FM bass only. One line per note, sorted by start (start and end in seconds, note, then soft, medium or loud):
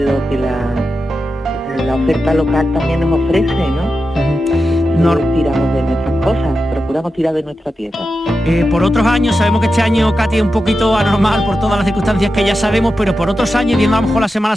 0.09 0.56 G1 loud
0.60 0.76 A1 medium
0.77 1.58 G1 loud
1.79 2.11 A1 medium
2.14 2.45 A#1 loud
2.48 2.79 A#1 medium
2.82 3.29 C2 loud
3.34 3.49 A#1 medium
3.50 4.31 C2 loud
4.53 5.17 E2 medium
5.22 5.53 A#1 medium
5.55 6.02 C2 loud
6.06 6.21 D2 medium
6.23 6.87 C2 loud
8.28 8.75 A#1 loud
8.79 9.26 A#1 loud
9.31 9.94 F2 loud
9.98 10.62 D2 medium
10.66 10.97 F1 medium
11.01 11.48 G1 loud
11.51 11.99 G1 medium
12.02 12.66 G1 medium
12.69 13.68 G1 medium
13.73 14.20 F1 loud